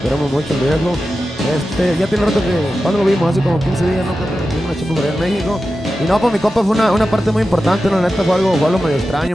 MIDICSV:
0, 0, Header, 1, 9, 480
1, 0, Start_track
1, 0, Key_signature, 1, "minor"
1, 0, Tempo, 447094
1, 1015, Time_signature, 4, 2, 24, 8
1, 9960, End_track
2, 0, Start_track
2, 0, Title_t, "Lead electric guitar"
2, 0, Program_c, 0, 29
2, 4864, Note_on_c, 0, 67, 81
2, 5320, Note_off_c, 0, 67, 0
2, 5323, Note_on_c, 0, 69, 83
2, 5555, Note_off_c, 0, 69, 0
2, 5559, Note_on_c, 0, 71, 96
2, 5795, Note_off_c, 0, 71, 0
2, 5806, Note_on_c, 0, 76, 85
2, 6740, Note_off_c, 0, 76, 0
2, 8216, Note_on_c, 0, 74, 100
2, 8449, Note_off_c, 0, 74, 0
2, 8479, Note_on_c, 0, 76, 91
2, 8701, Note_off_c, 0, 76, 0
2, 8705, Note_on_c, 0, 69, 88
2, 8935, Note_off_c, 0, 69, 0
2, 8975, Note_on_c, 0, 74, 102
2, 9190, Note_off_c, 0, 74, 0
2, 9246, Note_on_c, 0, 76, 84
2, 9447, Note_off_c, 0, 76, 0
2, 9459, Note_on_c, 0, 69, 98
2, 9673, Note_off_c, 0, 69, 0
2, 9682, Note_on_c, 0, 74, 92
2, 9905, Note_off_c, 0, 74, 0
2, 9920, Note_on_c, 0, 76, 83
2, 9960, Note_off_c, 0, 76, 0
2, 9960, End_track
3, 0, Start_track
3, 0, Title_t, "Overdriven electric guitar"
3, 0, Program_c, 1, 29
3, 7230, Note_on_c, 1, 50, 83
3, 7232, Note_on_c, 1, 57, 96
3, 7457, Note_off_c, 1, 50, 0
3, 7458, Note_off_c, 1, 57, 0
3, 9960, End_track
4, 0, Start_track
4, 0, Title_t, "Distorted electric guitar"
4, 0, Program_c, 2, 30
4, 65, Note_on_c, 2, 40, 96
4, 84, Note_on_c, 2, 47, 108
4, 175, Note_off_c, 2, 40, 0
4, 179, Note_off_c, 2, 47, 0
4, 190, Note_on_c, 2, 40, 60
4, 192, Note_on_c, 2, 47, 69
4, 297, Note_off_c, 2, 40, 0
4, 301, Note_off_c, 2, 47, 0
4, 310, Note_on_c, 2, 40, 67
4, 313, Note_on_c, 2, 47, 73
4, 495, Note_off_c, 2, 40, 0
4, 497, Note_off_c, 2, 47, 0
4, 554, Note_on_c, 2, 46, 104
4, 564, Note_on_c, 2, 53, 97
4, 570, Note_on_c, 2, 58, 101
4, 771, Note_on_c, 2, 40, 93
4, 777, Note_off_c, 2, 46, 0
4, 782, Note_off_c, 2, 53, 0
4, 785, Note_off_c, 2, 58, 0
4, 787, Note_on_c, 2, 47, 114
4, 886, Note_off_c, 2, 40, 0
4, 894, Note_off_c, 2, 47, 0
4, 1026, Note_on_c, 2, 40, 83
4, 1039, Note_on_c, 2, 47, 102
4, 1133, Note_off_c, 2, 40, 0
4, 1139, Note_off_c, 2, 47, 0
4, 1157, Note_on_c, 2, 40, 64
4, 1169, Note_on_c, 2, 47, 68
4, 1255, Note_off_c, 2, 40, 0
4, 1259, Note_off_c, 2, 47, 0
4, 1268, Note_on_c, 2, 40, 59
4, 1272, Note_on_c, 2, 47, 71
4, 1452, Note_off_c, 2, 40, 0
4, 1454, Note_off_c, 2, 47, 0
4, 1504, Note_on_c, 2, 50, 96
4, 1515, Note_on_c, 2, 57, 97
4, 1610, Note_off_c, 2, 50, 0
4, 1612, Note_on_c, 2, 40, 66
4, 1616, Note_off_c, 2, 57, 0
4, 1618, Note_on_c, 2, 47, 68
4, 1731, Note_off_c, 2, 40, 0
4, 1734, Note_off_c, 2, 47, 0
4, 1849, Note_on_c, 2, 40, 88
4, 1849, Note_on_c, 2, 47, 98
4, 1868, Note_on_c, 2, 52, 92
4, 2081, Note_off_c, 2, 40, 0
4, 2081, Note_off_c, 2, 47, 0
4, 2091, Note_off_c, 2, 52, 0
4, 2097, Note_on_c, 2, 40, 65
4, 2100, Note_on_c, 2, 47, 66
4, 2200, Note_off_c, 2, 40, 0
4, 2214, Note_off_c, 2, 47, 0
4, 2332, Note_on_c, 2, 50, 89
4, 2334, Note_on_c, 2, 57, 88
4, 2347, Note_on_c, 2, 62, 90
4, 2560, Note_on_c, 2, 40, 97
4, 2562, Note_off_c, 2, 50, 0
4, 2563, Note_off_c, 2, 57, 0
4, 2567, Note_on_c, 2, 47, 101
4, 2569, Note_off_c, 2, 62, 0
4, 2676, Note_off_c, 2, 40, 0
4, 2678, Note_off_c, 2, 47, 0
4, 2682, Note_on_c, 2, 43, 103
4, 2683, Note_on_c, 2, 50, 98
4, 2694, Note_on_c, 2, 55, 104
4, 2916, Note_off_c, 2, 43, 0
4, 2917, Note_off_c, 2, 50, 0
4, 2922, Note_off_c, 2, 55, 0
4, 2930, Note_on_c, 2, 40, 60
4, 2944, Note_on_c, 2, 47, 63
4, 3039, Note_off_c, 2, 47, 0
4, 3041, Note_off_c, 2, 40, 0
4, 3052, Note_on_c, 2, 47, 66
4, 3054, Note_on_c, 2, 40, 61
4, 3152, Note_off_c, 2, 40, 0
4, 3155, Note_off_c, 2, 47, 0
4, 3165, Note_on_c, 2, 40, 90
4, 3167, Note_on_c, 2, 47, 93
4, 3177, Note_on_c, 2, 52, 100
4, 3506, Note_off_c, 2, 40, 0
4, 3512, Note_off_c, 2, 47, 0
4, 3519, Note_on_c, 2, 40, 66
4, 3523, Note_off_c, 2, 52, 0
4, 3524, Note_on_c, 2, 47, 70
4, 3625, Note_off_c, 2, 47, 0
4, 3637, Note_on_c, 2, 47, 91
4, 3641, Note_off_c, 2, 40, 0
4, 3643, Note_on_c, 2, 54, 101
4, 3753, Note_off_c, 2, 47, 0
4, 3756, Note_off_c, 2, 54, 0
4, 3877, Note_on_c, 2, 43, 97
4, 3885, Note_on_c, 2, 50, 92
4, 3982, Note_off_c, 2, 50, 0
4, 3986, Note_on_c, 2, 45, 90
4, 3993, Note_off_c, 2, 43, 0
4, 4001, Note_on_c, 2, 52, 101
4, 4002, Note_on_c, 2, 57, 99
4, 4228, Note_off_c, 2, 45, 0
4, 4231, Note_on_c, 2, 40, 87
4, 4235, Note_off_c, 2, 52, 0
4, 4236, Note_off_c, 2, 57, 0
4, 4240, Note_on_c, 2, 47, 88
4, 4328, Note_off_c, 2, 47, 0
4, 4333, Note_on_c, 2, 50, 98
4, 4345, Note_on_c, 2, 57, 100
4, 4348, Note_on_c, 2, 62, 105
4, 4350, Note_off_c, 2, 40, 0
4, 4581, Note_off_c, 2, 50, 0
4, 4587, Note_off_c, 2, 57, 0
4, 4589, Note_off_c, 2, 62, 0
4, 4591, Note_on_c, 2, 52, 97
4, 4606, Note_on_c, 2, 59, 101
4, 4702, Note_off_c, 2, 52, 0
4, 4710, Note_on_c, 2, 45, 89
4, 4711, Note_off_c, 2, 59, 0
4, 4715, Note_on_c, 2, 52, 91
4, 4829, Note_off_c, 2, 45, 0
4, 4831, Note_on_c, 2, 40, 75
4, 4832, Note_off_c, 2, 52, 0
4, 4835, Note_on_c, 2, 47, 83
4, 4848, Note_on_c, 2, 52, 86
4, 5063, Note_off_c, 2, 40, 0
4, 5065, Note_off_c, 2, 47, 0
4, 5072, Note_off_c, 2, 52, 0
4, 5079, Note_on_c, 2, 47, 78
4, 5080, Note_on_c, 2, 40, 73
4, 5296, Note_off_c, 2, 40, 0
4, 5298, Note_off_c, 2, 47, 0
4, 5308, Note_on_c, 2, 40, 72
4, 5316, Note_on_c, 2, 47, 75
4, 5533, Note_off_c, 2, 40, 0
4, 5536, Note_off_c, 2, 47, 0
4, 5561, Note_on_c, 2, 40, 97
4, 5567, Note_on_c, 2, 47, 89
4, 5570, Note_on_c, 2, 52, 104
4, 5778, Note_off_c, 2, 40, 0
4, 5787, Note_off_c, 2, 47, 0
4, 5791, Note_on_c, 2, 40, 80
4, 5793, Note_off_c, 2, 52, 0
4, 5800, Note_on_c, 2, 47, 81
4, 6015, Note_off_c, 2, 40, 0
4, 6019, Note_off_c, 2, 47, 0
4, 6050, Note_on_c, 2, 40, 66
4, 6055, Note_on_c, 2, 47, 76
4, 6265, Note_off_c, 2, 40, 0
4, 6267, Note_off_c, 2, 47, 0
4, 6281, Note_on_c, 2, 40, 88
4, 6290, Note_on_c, 2, 47, 99
4, 6294, Note_on_c, 2, 52, 101
4, 6510, Note_off_c, 2, 40, 0
4, 6510, Note_off_c, 2, 47, 0
4, 6515, Note_on_c, 2, 50, 90
4, 6517, Note_off_c, 2, 52, 0
4, 6523, Note_on_c, 2, 57, 102
4, 6533, Note_on_c, 2, 62, 99
4, 6748, Note_off_c, 2, 50, 0
4, 6752, Note_off_c, 2, 57, 0
4, 6757, Note_off_c, 2, 62, 0
4, 6765, Note_on_c, 2, 50, 83
4, 6775, Note_on_c, 2, 62, 90
4, 6781, Note_on_c, 2, 57, 90
4, 6993, Note_off_c, 2, 50, 0
4, 6998, Note_off_c, 2, 62, 0
4, 7001, Note_off_c, 2, 57, 0
4, 7022, Note_on_c, 2, 50, 68
4, 7025, Note_on_c, 2, 57, 81
4, 7232, Note_off_c, 2, 50, 0
4, 7234, Note_off_c, 2, 57, 0
4, 7273, Note_on_c, 2, 50, 73
4, 7278, Note_on_c, 2, 57, 79
4, 7479, Note_off_c, 2, 50, 0
4, 7481, Note_off_c, 2, 57, 0
4, 7501, Note_on_c, 2, 45, 86
4, 7510, Note_on_c, 2, 52, 100
4, 7517, Note_on_c, 2, 57, 95
4, 7723, Note_off_c, 2, 45, 0
4, 7727, Note_off_c, 2, 52, 0
4, 7731, Note_off_c, 2, 57, 0
4, 7742, Note_on_c, 2, 45, 85
4, 7743, Note_on_c, 2, 52, 89
4, 7954, Note_off_c, 2, 45, 0
4, 7955, Note_off_c, 2, 52, 0
4, 7972, Note_on_c, 2, 45, 80
4, 7979, Note_on_c, 2, 52, 82
4, 8190, Note_off_c, 2, 45, 0
4, 8193, Note_off_c, 2, 52, 0
4, 8206, Note_on_c, 2, 45, 86
4, 8212, Note_on_c, 2, 52, 93
4, 8219, Note_on_c, 2, 57, 110
4, 8432, Note_off_c, 2, 45, 0
4, 8440, Note_off_c, 2, 52, 0
4, 8443, Note_off_c, 2, 57, 0
4, 8445, Note_on_c, 2, 45, 79
4, 8451, Note_on_c, 2, 52, 86
4, 8667, Note_off_c, 2, 45, 0
4, 8670, Note_off_c, 2, 52, 0
4, 8694, Note_on_c, 2, 40, 82
4, 8706, Note_on_c, 2, 47, 92
4, 8709, Note_on_c, 2, 52, 96
4, 8922, Note_off_c, 2, 40, 0
4, 8928, Note_off_c, 2, 47, 0
4, 8929, Note_off_c, 2, 52, 0
4, 8944, Note_on_c, 2, 40, 70
4, 8946, Note_on_c, 2, 47, 75
4, 9158, Note_off_c, 2, 40, 0
4, 9159, Note_off_c, 2, 47, 0
4, 9184, Note_on_c, 2, 40, 73
4, 9190, Note_on_c, 2, 47, 86
4, 9398, Note_off_c, 2, 40, 0
4, 9401, Note_off_c, 2, 47, 0
4, 9436, Note_on_c, 2, 40, 97
4, 9442, Note_on_c, 2, 47, 95
4, 9453, Note_on_c, 2, 52, 108
4, 9650, Note_off_c, 2, 40, 0
4, 9657, Note_off_c, 2, 47, 0
4, 9663, Note_off_c, 2, 52, 0
4, 9663, Note_on_c, 2, 40, 82
4, 9669, Note_on_c, 2, 47, 83
4, 9878, Note_off_c, 2, 40, 0
4, 9882, Note_off_c, 2, 47, 0
4, 9911, Note_on_c, 2, 40, 71
4, 9916, Note_on_c, 2, 47, 77
4, 9960, Note_off_c, 2, 40, 0
4, 9960, Note_off_c, 2, 47, 0
4, 9960, End_track
5, 0, Start_track
5, 0, Title_t, "Picked electric bass"
5, 0, Program_c, 3, 34
5, 53, Note_on_c, 3, 28, 93
5, 168, Note_off_c, 3, 28, 0
5, 178, Note_on_c, 3, 28, 80
5, 290, Note_off_c, 3, 28, 0
5, 299, Note_on_c, 3, 28, 83
5, 521, Note_off_c, 3, 28, 0
5, 533, Note_on_c, 3, 34, 91
5, 757, Note_off_c, 3, 34, 0
5, 765, Note_on_c, 3, 28, 105
5, 881, Note_off_c, 3, 28, 0
5, 1010, Note_on_c, 3, 28, 95
5, 1123, Note_off_c, 3, 28, 0
5, 1128, Note_on_c, 3, 28, 87
5, 1230, Note_off_c, 3, 28, 0
5, 1236, Note_on_c, 3, 28, 83
5, 1466, Note_off_c, 3, 28, 0
5, 1487, Note_on_c, 3, 38, 92
5, 1596, Note_off_c, 3, 38, 0
5, 1602, Note_on_c, 3, 28, 78
5, 1715, Note_off_c, 3, 28, 0
5, 1845, Note_on_c, 3, 28, 90
5, 2069, Note_off_c, 3, 28, 0
5, 2077, Note_on_c, 3, 28, 82
5, 2190, Note_off_c, 3, 28, 0
5, 2319, Note_on_c, 3, 38, 91
5, 2546, Note_off_c, 3, 38, 0
5, 2553, Note_on_c, 3, 28, 92
5, 2660, Note_off_c, 3, 28, 0
5, 2666, Note_on_c, 3, 31, 93
5, 2898, Note_off_c, 3, 31, 0
5, 2915, Note_on_c, 3, 28, 84
5, 3027, Note_off_c, 3, 28, 0
5, 3033, Note_on_c, 3, 28, 82
5, 3150, Note_off_c, 3, 28, 0
5, 3170, Note_on_c, 3, 28, 93
5, 3501, Note_off_c, 3, 28, 0
5, 3528, Note_on_c, 3, 28, 80
5, 3635, Note_off_c, 3, 28, 0
5, 3641, Note_on_c, 3, 35, 104
5, 3749, Note_off_c, 3, 35, 0
5, 3877, Note_on_c, 3, 31, 97
5, 3985, Note_off_c, 3, 31, 0
5, 3991, Note_on_c, 3, 33, 95
5, 4220, Note_off_c, 3, 33, 0
5, 4228, Note_on_c, 3, 28, 86
5, 4347, Note_off_c, 3, 28, 0
5, 4356, Note_on_c, 3, 38, 86
5, 4583, Note_off_c, 3, 38, 0
5, 4594, Note_on_c, 3, 40, 98
5, 4705, Note_off_c, 3, 40, 0
5, 4711, Note_on_c, 3, 33, 93
5, 4829, Note_off_c, 3, 33, 0
5, 4835, Note_on_c, 3, 28, 94
5, 5031, Note_off_c, 3, 28, 0
5, 5071, Note_on_c, 3, 28, 90
5, 5268, Note_off_c, 3, 28, 0
5, 5314, Note_on_c, 3, 28, 81
5, 5703, Note_off_c, 3, 28, 0
5, 5792, Note_on_c, 3, 28, 85
5, 5990, Note_off_c, 3, 28, 0
5, 6034, Note_on_c, 3, 28, 88
5, 6231, Note_off_c, 3, 28, 0
5, 6265, Note_on_c, 3, 40, 80
5, 6466, Note_off_c, 3, 40, 0
5, 6514, Note_on_c, 3, 38, 90
5, 6712, Note_off_c, 3, 38, 0
5, 6740, Note_on_c, 3, 38, 94
5, 7137, Note_off_c, 3, 38, 0
5, 7232, Note_on_c, 3, 38, 88
5, 7432, Note_off_c, 3, 38, 0
5, 7474, Note_on_c, 3, 33, 99
5, 7674, Note_off_c, 3, 33, 0
5, 7718, Note_on_c, 3, 33, 96
5, 7917, Note_off_c, 3, 33, 0
5, 7968, Note_on_c, 3, 33, 89
5, 8163, Note_off_c, 3, 33, 0
5, 8205, Note_on_c, 3, 33, 89
5, 8402, Note_off_c, 3, 33, 0
5, 8439, Note_on_c, 3, 38, 92
5, 8638, Note_off_c, 3, 38, 0
5, 8683, Note_on_c, 3, 28, 98
5, 8882, Note_off_c, 3, 28, 0
5, 8918, Note_on_c, 3, 28, 85
5, 9119, Note_off_c, 3, 28, 0
5, 9155, Note_on_c, 3, 28, 93
5, 9550, Note_off_c, 3, 28, 0
5, 9651, Note_on_c, 3, 28, 94
5, 9848, Note_off_c, 3, 28, 0
5, 9883, Note_on_c, 3, 28, 88
5, 9960, Note_off_c, 3, 28, 0
5, 9960, End_track
6, 0, Start_track
6, 0, Title_t, "Muted distorted electric guitar strokes"
6, 921, Note_on_c, 9, 29, 58
6, 1028, Note_off_c, 9, 29, 0
6, 1754, Note_on_c, 9, 29, 61
6, 1861, Note_off_c, 9, 29, 0
6, 2213, Note_on_c, 9, 29, 62
6, 2320, Note_off_c, 9, 29, 0
6, 3753, Note_on_c, 9, 29, 61
6, 3860, Note_off_c, 9, 29, 0
6, 9960, End_track
7, 0, Start_track
7, 0, Title_t, "Muted overdriven electric guitar strokes"
7, 1724, Note_on_c, 9, 29, 57
7, 1831, Note_off_c, 9, 29, 0
7, 2203, Note_on_c, 9, 29, 56
7, 2310, Note_off_c, 9, 29, 0
7, 3758, Note_on_c, 9, 29, 62
7, 3865, Note_off_c, 9, 29, 0
7, 9960, End_track
8, 0, Start_track
8, 0, Title_t, "Muted picked electric bass strokes"
8, 887, Note_on_c, 9, 29, 41
8, 994, Note_off_c, 9, 29, 0
8, 1721, Note_on_c, 9, 29, 44
8, 1829, Note_off_c, 9, 29, 0
8, 2196, Note_on_c, 9, 29, 42
8, 2304, Note_off_c, 9, 29, 0
8, 3756, Note_on_c, 9, 29, 37
8, 3863, Note_off_c, 9, 29, 0
8, 9960, End_track
9, 0, Start_track
9, 0, Title_t, "Drums"
9, 58, Note_on_c, 9, 49, 77
9, 62, Note_on_c, 9, 36, 93
9, 166, Note_off_c, 9, 49, 0
9, 169, Note_off_c, 9, 36, 0
9, 297, Note_on_c, 9, 49, 63
9, 404, Note_off_c, 9, 49, 0
9, 421, Note_on_c, 9, 38, 34
9, 525, Note_on_c, 9, 49, 81
9, 528, Note_off_c, 9, 38, 0
9, 535, Note_on_c, 9, 38, 106
9, 633, Note_off_c, 9, 49, 0
9, 642, Note_off_c, 9, 38, 0
9, 763, Note_on_c, 9, 49, 58
9, 771, Note_on_c, 9, 36, 95
9, 871, Note_off_c, 9, 49, 0
9, 879, Note_off_c, 9, 36, 0
9, 895, Note_on_c, 9, 38, 37
9, 1003, Note_off_c, 9, 38, 0
9, 1009, Note_on_c, 9, 49, 91
9, 1012, Note_on_c, 9, 36, 98
9, 1116, Note_off_c, 9, 49, 0
9, 1119, Note_off_c, 9, 36, 0
9, 1250, Note_on_c, 9, 49, 64
9, 1357, Note_off_c, 9, 49, 0
9, 1485, Note_on_c, 9, 49, 92
9, 1495, Note_on_c, 9, 38, 127
9, 1592, Note_off_c, 9, 49, 0
9, 1602, Note_off_c, 9, 38, 0
9, 1734, Note_on_c, 9, 49, 62
9, 1841, Note_off_c, 9, 49, 0
9, 1849, Note_on_c, 9, 36, 105
9, 1956, Note_off_c, 9, 36, 0
9, 1970, Note_on_c, 9, 49, 68
9, 2078, Note_off_c, 9, 49, 0
9, 2209, Note_on_c, 9, 49, 53
9, 2316, Note_off_c, 9, 49, 0
9, 2323, Note_on_c, 9, 36, 105
9, 2431, Note_off_c, 9, 36, 0
9, 2439, Note_on_c, 9, 49, 82
9, 2448, Note_on_c, 9, 38, 118
9, 2546, Note_off_c, 9, 49, 0
9, 2556, Note_off_c, 9, 38, 0
9, 2562, Note_on_c, 9, 36, 111
9, 2669, Note_off_c, 9, 36, 0
9, 2688, Note_on_c, 9, 49, 52
9, 2795, Note_off_c, 9, 49, 0
9, 2809, Note_on_c, 9, 38, 35
9, 2916, Note_off_c, 9, 38, 0
9, 2927, Note_on_c, 9, 38, 65
9, 3035, Note_off_c, 9, 38, 0
9, 3045, Note_on_c, 9, 38, 59
9, 3153, Note_off_c, 9, 38, 0
9, 3290, Note_on_c, 9, 38, 63
9, 3391, Note_on_c, 9, 48, 78
9, 3397, Note_off_c, 9, 38, 0
9, 3498, Note_off_c, 9, 48, 0
9, 3627, Note_on_c, 9, 48, 87
9, 3735, Note_off_c, 9, 48, 0
9, 3747, Note_on_c, 9, 47, 68
9, 3855, Note_off_c, 9, 47, 0
9, 3878, Note_on_c, 9, 36, 101
9, 3985, Note_off_c, 9, 36, 0
9, 3994, Note_on_c, 9, 47, 77
9, 4102, Note_off_c, 9, 47, 0
9, 4113, Note_on_c, 9, 45, 84
9, 4221, Note_off_c, 9, 45, 0
9, 4353, Note_on_c, 9, 45, 96
9, 4461, Note_off_c, 9, 45, 0
9, 4473, Note_on_c, 9, 43, 85
9, 4580, Note_off_c, 9, 43, 0
9, 4589, Note_on_c, 9, 43, 95
9, 4697, Note_off_c, 9, 43, 0
9, 4713, Note_on_c, 9, 43, 101
9, 4820, Note_off_c, 9, 43, 0
9, 4835, Note_on_c, 9, 46, 78
9, 4837, Note_on_c, 9, 36, 104
9, 4943, Note_off_c, 9, 46, 0
9, 4944, Note_off_c, 9, 36, 0
9, 5075, Note_on_c, 9, 46, 57
9, 5182, Note_off_c, 9, 46, 0
9, 5321, Note_on_c, 9, 46, 88
9, 5330, Note_on_c, 9, 38, 112
9, 5428, Note_off_c, 9, 46, 0
9, 5438, Note_off_c, 9, 38, 0
9, 5558, Note_on_c, 9, 36, 75
9, 5567, Note_on_c, 9, 46, 59
9, 5666, Note_off_c, 9, 36, 0
9, 5674, Note_off_c, 9, 46, 0
9, 5792, Note_on_c, 9, 46, 67
9, 5797, Note_on_c, 9, 36, 101
9, 5899, Note_off_c, 9, 46, 0
9, 5905, Note_off_c, 9, 36, 0
9, 6037, Note_on_c, 9, 36, 83
9, 6037, Note_on_c, 9, 46, 51
9, 6144, Note_off_c, 9, 46, 0
9, 6145, Note_off_c, 9, 36, 0
9, 6271, Note_on_c, 9, 46, 75
9, 6281, Note_on_c, 9, 38, 104
9, 6378, Note_off_c, 9, 46, 0
9, 6388, Note_off_c, 9, 38, 0
9, 6518, Note_on_c, 9, 36, 93
9, 6520, Note_on_c, 9, 46, 50
9, 6625, Note_off_c, 9, 36, 0
9, 6627, Note_off_c, 9, 46, 0
9, 6650, Note_on_c, 9, 38, 32
9, 6757, Note_off_c, 9, 38, 0
9, 6759, Note_on_c, 9, 46, 72
9, 6866, Note_off_c, 9, 46, 0
9, 6997, Note_on_c, 9, 46, 56
9, 7104, Note_off_c, 9, 46, 0
9, 7231, Note_on_c, 9, 46, 86
9, 7241, Note_on_c, 9, 38, 112
9, 7338, Note_off_c, 9, 46, 0
9, 7348, Note_off_c, 9, 38, 0
9, 7484, Note_on_c, 9, 36, 114
9, 7486, Note_on_c, 9, 46, 59
9, 7591, Note_off_c, 9, 36, 0
9, 7593, Note_off_c, 9, 46, 0
9, 7723, Note_on_c, 9, 46, 71
9, 7830, Note_off_c, 9, 46, 0
9, 7970, Note_on_c, 9, 36, 75
9, 7977, Note_on_c, 9, 46, 60
9, 8078, Note_off_c, 9, 36, 0
9, 8084, Note_off_c, 9, 46, 0
9, 8104, Note_on_c, 9, 38, 33
9, 8198, Note_on_c, 9, 46, 86
9, 8207, Note_off_c, 9, 38, 0
9, 8207, Note_on_c, 9, 38, 110
9, 8305, Note_off_c, 9, 46, 0
9, 8315, Note_off_c, 9, 38, 0
9, 8444, Note_on_c, 9, 46, 60
9, 8551, Note_off_c, 9, 46, 0
9, 8684, Note_on_c, 9, 49, 92
9, 8691, Note_on_c, 9, 36, 108
9, 8791, Note_off_c, 9, 49, 0
9, 8798, Note_off_c, 9, 36, 0
9, 8922, Note_on_c, 9, 46, 63
9, 9029, Note_off_c, 9, 46, 0
9, 9156, Note_on_c, 9, 46, 84
9, 9166, Note_on_c, 9, 38, 118
9, 9264, Note_off_c, 9, 46, 0
9, 9273, Note_off_c, 9, 38, 0
9, 9405, Note_on_c, 9, 46, 60
9, 9412, Note_on_c, 9, 36, 79
9, 9513, Note_off_c, 9, 46, 0
9, 9520, Note_off_c, 9, 36, 0
9, 9644, Note_on_c, 9, 46, 75
9, 9654, Note_on_c, 9, 36, 99
9, 9751, Note_off_c, 9, 46, 0
9, 9761, Note_off_c, 9, 36, 0
9, 9883, Note_on_c, 9, 46, 52
9, 9891, Note_on_c, 9, 36, 77
9, 9960, Note_off_c, 9, 36, 0
9, 9960, Note_off_c, 9, 46, 0
9, 9960, End_track
0, 0, End_of_file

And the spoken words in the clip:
queremos mucho el viejo. Este, ya tiene rato que, ¿cuándo lo vimos? Hace como 15 días, ¿no, carnal? Tuvimos una chapa por allá en México. Y no, pues mi compa fue una, una parte muy importante, ¿no? La neta fue algo, fue algo medio extraño.